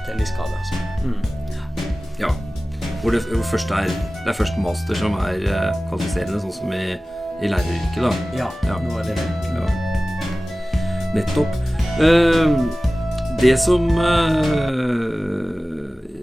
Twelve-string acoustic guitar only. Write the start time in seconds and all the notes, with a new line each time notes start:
Already playing: F#3 A3 C#4 F#4
0.17 F#2 C#3 F#3 A3 C#4 F#4
0.45 F#3 A3 C#4 F#4
0.71 F#3 A3 C#4 F#4
0.97 F#3 A3 C#4 F#4
1.24 D3 A3 D4 F#4
1.49 A3 D4 F#4
1.75 D3 A3 D4 F#4
2.01 A3 D4 F#4
2.26 D3 A3 D4 F#4
2.53 A3 D4 F#4
2.79 D3 A3 D4
2.83 F#4
3.08 A3 D4 F#4
3.34 E3 C4 D4 G4
3.61 C4 D4 G4
3.88 E3 C4 D4 G4
4.15 C4 D4 G4
4.38 E3 C4 D4 G4
4.66 C4 D4 G4
4.93 E3 C4 D4 G4
5.19 C4 D4 G4
5.46 E2 B2 E3 B3 E4 G#4
5.72 E3 B3 E4 G#4
6.01 E3 B3 E4 G#4
6.25 E3 B3 E4 G#4
6.51 E2 B2 E3 B3 E4 G#4
6.77 E3 B3 E4 G#4
7.04 E3 B3 E4 G#4
7.28 E3 B3 E4 G#4
7.56 E2 B2 F#3 G#3 B3 F#4
7.82 F#3 G#3 B3 F#4
8.10 E2 B2 F#3 G#3 B3 F#4
8.37 F#3 G#3 B3 F#4
8.62 F#3 G#3 B3 F#4
8.88 F#3 G#3 B3 F#4
9.15 E2 B2 F#3 G#3 B3 F#4
9.42 F#3 G#3 B3 F#4
9.68 F#2 C#3 E3 A3 C#4 F#4
9.95 E3 A3 C#4 F#4
10.22 F#2 C#3 E3 A3 C#4 F#4
10.48 E3 A3 C#4 F#4
10.73 E3 A3 C#4
10.77 F#4
11.00 E3 A3 C#4 F#4
11.28 F#2 C#3 E3 A3 C#4 F#4
11.54 E3 A3 C#4 F#4
11.79 A2 E3 A3 C#4 E4
12.07 A3 C#4 E4
12.32 A2 E3 A3 C#4 E4
12.59 A3 C#4 E4
12.85 E3 A3 C#4 E4
13.11 A3 C#4 E4
13.37 A2 E3 A3 C#4 E4
13.64 A3 C#4 E4
13.88 A2 E3 A3 C#4 E4
14.16 A3 C#4 E4
14.42 A2 E3 A3 C#4 E4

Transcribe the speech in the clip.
til en viss grad. Altså. Mm. ja. Hvor det hvor er, det er først master som er kvalifiserende, sånn som i, i læreryrket. da Ja, Ja. nå er det det. Ja. Mm. Nettopp. Uh, det som uh,